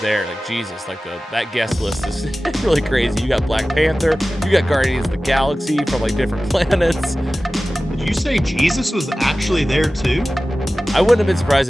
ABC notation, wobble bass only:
X:1
M:4/4
L:1/8
Q:"Swing 16ths" 1/4=144
K:Fm
V:1 name="Wobble bass" clef=bass
z8 | F,,, z3 A,,,3 C,,- | C,,3 G,,,2 z3 | F,,, z3 A,,,3 C,,- |
C,,3 F,,,2 E,,,2 z | F,,, z3 A,,,3 C,,- | C,,3 G,,,2 z3 |]